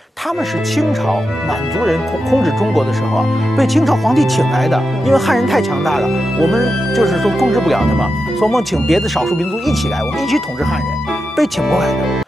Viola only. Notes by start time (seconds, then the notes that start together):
0.34 E4
0.58 A4
0.81 E4
1.04 A4
1.27 B4
1.51 G#4
1.74 B4
1.99 G#4
2.21 C4
2.45 E4
2.69 C4
2.93 E4
3.15 C4
3.39 E4
3.60 C4
3.84 E4
4.09 G4
4.31 E4
4.54 G4
4.78 E4
5.01 G4
5.25 F4
5.48 G4
5.70 F4
5.92 G4
6.17 E4
6.40 G4
6.64 E4
6.88 G4
7.11 E4
7.33 G4
7.56 E4
8.26 F4
9.20 F4
10.13 E4
11.07 E4
11.53 E4
12.01 E4